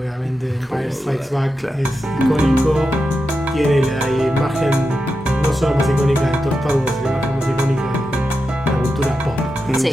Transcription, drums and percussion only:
1.85 high bongo medium
1.85 high conga soft
1.85 high timbale medium
1.85 maracas medium
2.03 high bongo soft
2.03 high conga soft
2.03 maracas soft
2.21 high bongo medium
2.21 high conga medium
2.21 high timbale medium
2.21 maracas soft
2.39 high conga soft
2.39 low conga medium
2.39 high timbale loud
2.39 maracas medium
2.57 high bongo medium
2.57 high conga soft
2.57 high timbale medium
2.57 maracas medium
2.75 high bongo soft
2.75 high conga soft
2.75 maracas soft
2.92 high bongo medium
2.92 low bongo medium
2.92 high conga medium
2.92 high timbale medium
2.92 maracas soft
3.11 high bongo soft
3.11 high conga medium
3.11 maracas medium
3.29 high bongo medium
3.29 high conga soft
3.29 high timbale medium
3.29 maracas medium
3.47 high bongo soft
3.47 high conga soft
3.47 high timbale loud
3.47 maracas soft
3.64 high bongo medium
3.64 high conga medium
3.64 maracas soft
3.83 high conga soft
3.83 high timbale medium
3.83 maracas medium
4.00 high bongo medium
4.00 high conga soft
4.00 high timbale medium
4.00 maracas medium
4.18 high bongo soft
4.18 high conga soft
4.18 maracas soft
4.36 high bongo medium
4.36 low bongo medium
4.36 high conga soft
4.36 high timbale medium
4.36 maracas soft
4.55 high bongo soft
4.55 maracas medium
4.72 high bongo medium
4.72 high conga soft
4.72 high timbale medium
4.72 maracas medium
4.90 high bongo soft
4.90 high conga soft
4.90 maracas soft
5.07 high bongo medium
5.07 high conga medium
5.07 high timbale medium
5.07 maracas soft
5.26 high conga soft
5.26 low conga medium
5.26 high timbale medium
5.26 maracas medium
5.43 high bongo medium
5.43 high conga soft
5.43 high timbale medium
5.43 maracas loud
5.61 high bongo soft
5.61 high conga soft
5.61 maracas soft
5.79 high bongo medium
5.79 low bongo medium
5.79 high conga medium
5.79 high timbale medium
5.79 maracas soft
5.97 high bongo soft
5.97 high conga medium
5.97 maracas medium
6.15 high bongo medium
6.15 high conga soft
6.15 high timbale medium
6.15 maracas medium
6.33 high bongo soft
6.33 high conga soft
6.33 high timbale medium
6.33 maracas soft
6.51 high bongo medium
6.51 high conga medium
6.51 maracas soft
6.69 high conga soft
6.69 high timbale medium
6.69 maracas medium
6.87 high bongo medium
6.87 high conga soft
6.87 high timbale medium
6.87 maracas medium
7.05 high bongo soft
7.05 high conga soft
7.05 maracas soft
7.23 high bongo medium
7.23 low bongo medium
7.23 high conga soft
7.23 high timbale medium
7.23 maracas soft
7.41 high bongo soft
7.41 maracas medium
7.58 high bongo medium
7.58 high conga soft
7.58 high timbale medium
7.58 maracas medium
7.76 high bongo soft
7.76 high conga soft
7.76 maracas soft
7.94 high bongo medium
7.94 high conga medium
7.94 high timbale medium
7.94 maracas soft
8.13 high conga soft
8.13 low conga medium
8.13 high timbale medium
8.13 maracas medium
8.30 high bongo medium
8.30 high conga soft
8.30 high timbale medium
8.30 maracas medium
8.48 high bongo soft
8.48 high conga soft
8.48 maracas soft
8.66 high bongo medium
8.66 low bongo medium
8.66 high conga medium
8.66 high timbale medium
8.66 low timbale medium
8.66 maracas soft
8.84 high bongo soft
8.84 high conga medium
8.84 maracas medium
9.02 high bongo medium
9.02 high conga soft
9.02 high timbale medium
9.02 maracas medium
9.20 high bongo soft
9.20 high conga soft
9.20 high timbale medium
9.20 maracas soft
9.38 high bongo medium
9.38 high conga loud
9.38 maracas soft
9.56 high conga soft
9.56 high timbale medium
9.56 maracas medium
9.74 high conga soft
9.74 high timbale medium
9.74 maracas medium

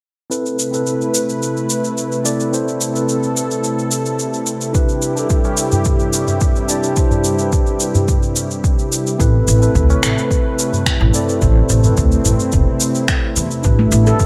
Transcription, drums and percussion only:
0.31 cabasa soft
0.46 cabasa soft
0.59 cabasa medium
0.74 cabasa soft
0.86 cabasa soft
1.01 cabasa soft
1.14 cabasa medium
1.29 cabasa soft
1.42 cabasa soft
1.57 cabasa soft
1.70 cabasa medium
1.84 cabasa soft
1.98 cabasa soft
2.12 cabasa soft
2.25 cabasa medium
2.40 cabasa soft
2.54 cabasa soft
2.68 cabasa soft
2.81 cabasa medium
2.96 cabasa soft
3.09 cabasa soft
3.23 cabasa soft
3.37 cabasa medium
3.51 cabasa soft
3.64 cabasa soft
3.79 cabasa soft
3.91 cabasa medium
4.06 cabasa soft
4.19 cabasa soft
4.34 cabasa soft
4.46 cabasa medium
4.61 cabasa soft
4.75 kick loud
4.75 cabasa soft
4.89 cabasa soft
5.02 cabasa medium
5.17 cabasa soft
5.30 kick loud
5.30 cabasa soft
5.44 tabla na medium
5.44 cabasa soft
5.57 tabla tin soft
5.57 cabasa medium
5.72 tabla ge medium
5.72 cabasa soft
5.85 kick medium
5.85 cabasa soft
5.99 tabla tin soft
5.99 cabasa soft
6.13 tabla na soft
6.13 cabasa medium
6.28 tabla ge medium
6.28 cabasa soft
6.41 kick loud
6.41 cabasa soft
6.56 tabla tin soft
6.56 cabasa soft
6.69 cabasa medium
6.83 tabla tin medium
6.83 cabasa soft
6.96 kick loud
6.96 cabasa soft
7.11 tabla ge medium
7.11 cabasa soft
7.24 cabasa medium
7.39 tabla tin soft
7.39 cabasa soft
7.52 kick loud
7.52 cabasa soft
7.67 cabasa soft
7.80 tabla tin soft
7.80 cabasa medium
7.95 tabla ge medium
7.95 cabasa soft
8.08 kick loud
8.08 cabasa soft
8.23 cabasa soft
8.36 tabla na soft
8.36 tabla tin soft
8.36 cabasa medium
8.51 cabasa soft
8.64 kick loud
8.64 tabla tin soft
8.64 cabasa soft
8.79 cabasa soft
8.92 cabasa medium
9.07 cabasa soft
9.20 kick medium
9.20 cabasa soft
9.48 cabasa medium
9.62 cabasa soft
9.75 kick medium
9.75 cabasa soft
9.90 tabla na medium
9.90 cabasa soft
10.02 finger snap medium
10.02 tabla tin soft
10.02 cabasa medium
10.18 cabasa soft
10.31 kick loud
10.31 cabasa soft
10.45 tabla tin soft
10.59 tabla na soft
10.59 cabasa medium
10.73 tabla ge medium
10.73 cabasa soft
10.86 finger snap medium
10.86 kick medium
10.86 cabasa soft
11.01 tabla tin medium
11.01 tabla ge medium
11.14 cabasa medium
11.29 tabla tin medium
11.29 cabasa soft
11.42 kick loud
11.42 cabasa soft
11.69 cabasa medium
11.84 tabla tin soft
11.84 tabla ge medium
11.84 cabasa soft
11.97 kick loud
11.97 cabasa soft
12.12 cabasa soft
12.25 tabla tin soft
12.25 tabla ge medium
12.25 cabasa medium
12.40 cabasa soft
12.52 kick loud
12.52 cabasa soft
12.80 tabla tin soft
12.80 cabasa medium
12.95 cabasa soft
13.08 finger snap medium
13.08 kick loud
13.08 tabla tin soft
13.08 cabasa soft
13.36 cabasa medium
13.51 cabasa soft
13.64 kick loud
13.64 cabasa soft
13.92 cabasa medium
14.07 cabasa soft
14.19 kick loud
14.19 cabasa soft

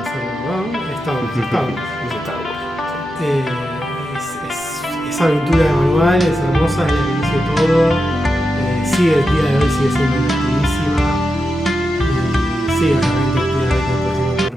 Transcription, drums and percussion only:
5.53 kick loud
5.53 ride medium
6.21 snare loud
6.21 ride medium
6.21 tambourine medium
6.55 kick medium
6.89 kick loud
6.89 ride medium
7.57 snare loud
7.57 ride medium
7.57 tambourine medium
8.25 kick loud
8.25 ride medium
8.93 snare loud
8.93 ride medium
8.93 tambourine medium
9.28 kick loud
9.61 kick loud
9.61 ride medium
10.29 snare loud
10.29 ride medium
10.29 tambourine medium
10.64 kick loud
10.98 kick loud
10.98 ride medium
11.66 snare loud
11.66 ride medium
11.66 tambourine medium
12.00 kick loud
12.34 kick loud
12.34 ride medium
13.02 snare loud
13.02 ride medium
13.02 tambourine medium
13.71 kick loud
13.71 ride medium
14.39 snare loud
14.39 ride medium
14.39 tambourine medium

